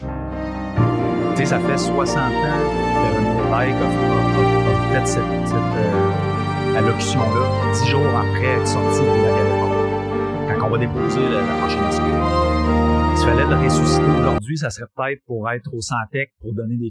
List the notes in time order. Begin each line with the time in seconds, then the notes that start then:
Already playing: C2 G2 C3 D#3 G3 C4 D#4 C5 D#5 D6
0.08 G2
0.16 D#4
0.32 C4 D#4 D#5
0.47 G3
0.55 G2
0.76 A#1 A#2 F3 G3 D4 F4 D5 F5, tam-tam
0.98 F2 A#3 G4 D5
1.07 F3
1.21 G3 D4 F4 D5 F5
1.36 D4
1.42 A#3 F4 G4 D5
1.64 G3 F4 D5 F5
1.85 A#3 F4 G4 D5
1.94 D5
2.06 G3 F4 A#4 D5 F5 A#5
2.23 F4
2.29 A#3 F4 G4 D5
2.50 G3 D4 F4 A4 D5 F5 A5
2.73 F2 A#3 G4 D5
2.81 F4
2.94 G3 D4 F4 D5 F5
3.09 F3
3.16 F2 A#3 G4 D5
3.36 A#1 A#2 G3 F4 G4 D5 F5 G5
3.59 A#3 D4 G4 D5
3.66 D4
3.80 F2 G3 F4 D5 F5
3.95 F3
4.02 A#3 F4 G4 D5
4.23 G3 F4 D5 F5
4.46 A#3 F4 G4 D5
4.52 D5
4.66 G3 F4 D5 F5
4.80 F4
4.88 A#3 F4 G4 D5
5.08 G3 D4 F4 D5 F5
5.29 F2 A#3 G4 D5
5.35 F4
5.50 G3 D4 F4 D5 F5
5.64 F3
5.71 F2 A#3 G4 A4 D5 A5
5.91 G1 G2 G3 A3 D4 G4 A#4 D5 G5
6.12 D3 A#3 A4 D5
6.20 D3
6.34 A3 A#3 G4 A#4 D5
6.48 A#3
6.55 A#3 G4 A4 D5
6.76 A3 G4 A#4 D5
6.98 A#3 G4 A4 D5
7.04 D5
7.17 A3 G4 A#4 C5 D5 C6
7.41 A#3 G4 A4 D5
7.60 A3 A#3 G4 A#4 D5 A#5
7.82 D3 A#3 A4 D5
7.88 G4
8.02 A3 A#3 G4 A#4 D5
8.16 D3
8.23 D3 A#3 A4 D5
8.43 G2 A3 G4 A4 A#4 D5 A5
8.65 A#3 A4 D5
8.73 A#3
8.85 D3 A3 G4 A#4 D5
9.00 D3
9.07 A#3 G4 A4 D5
9.28 A3 G4 A#4 D5
9.49 A#3 G4 A4 D5
9.57 D5
9.70 A3 G4 A#4 D5
9.91 A#3 G4 A4 D5
10.11 A3 A#3 G4 A#4 D5
10.34 D3 A#3 A4 D5
10.41 G4
10.54 A3 A#3 G4 A#4 D5
10.69 D3
10.75 D3 A#3 A4 D5
10.96 D#2 D#3 F3 G3 D#4 F4 G4 D#5 F5 G5
11.18 A#2 A#3 D#4 D#5
11.26 D#4
11.39 G3 A#3 F4 F5
11.54 A#3
11.60 A#3 D#4 F4 D#5
11.80 G3 F4 D#5 F5
12.01 A#3 D#4 F4 D#5
12.10 F5
12.22 G3 F4 C5 D#5 F5 C6
12.38 A#4
12.44 A#3 D#4 F4 D#5
12.64 G3 A#3 F4 A#4 F5 G5 A#5
12.85 A#2 A#3 D#4 D#5
12.93 F4
13.07 G3 A#3 F4 F5
13.21 D#4
13.28 A#2 A#3 D#4 D#5
13.49 D#2 D#3 G3 F4 G4 F5 G5
13.71 A#3 D#4 D#5
13.78 A#3
13.91 A#2 G3 F4 F5
14.07 D#4
14.12 A#3 D#4 F4 D#5
14.34 G3 F4 D#5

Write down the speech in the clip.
Tu sais, ça fait 60 ans que René Lévesque a, fait cette, euh, allocution-là, dix jours après être sorti du lac à l'épaule, quand on va déposer la, la prochaine SQL. S'il fallait le ressusciter aujourd'hui, ça serait peut-être pour être au Santec pour donner des